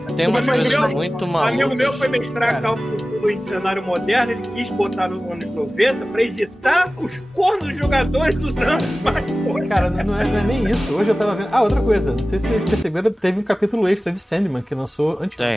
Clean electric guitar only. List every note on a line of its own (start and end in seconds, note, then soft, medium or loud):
0.00 0.19 D4 medium
0.00 0.19 A4 medium
0.00 0.19 B4 medium
0.34 1.18 D4 medium
0.34 1.18 A4 medium
0.34 1.19 C#5 medium
2.01 2.39 D4 medium
2.01 2.39 A4 medium
2.01 2.39 D5 medium
2.76 3.36 D4 medium
2.76 3.36 A4 medium
2.76 3.36 B4 medium
3.47 4.06 F#4 medium
3.47 4.06 G4 medium
3.47 4.06 B4 medium
4.21 5.05 F#4 medium
4.21 5.05 G4 medium
4.21 5.06 B4 medium
5.89 6.26 F#4 medium
5.89 6.26 G4 medium
5.89 6.27 A4 medium
6.63 6.86 F#4 medium
6.63 6.86 G4 medium
6.63 6.86 B4 medium
8.56 8.79 D4 loud
8.56 8.79 E4 loud
8.56 8.79 G4 loud
8.56 8.80 B4 loud
9.05 9.65 D4 medium
9.05 9.65 E4 medium
9.05 9.65 G4 medium
9.05 9.65 A4 medium
10.24 10.62 D4 loud
10.24 10.62 E4 loud
10.24 10.62 G4 loud
10.24 10.62 B4 loud
10.98 11.70 D4 medium
10.98 11.70 E4 medium
10.98 11.70 G4 medium
10.98 11.70 D5 medium
12.44 12.66 D4 loud
12.44 12.67 E4 loud
12.44 12.67 G4 loud
12.44 12.67 A4 loud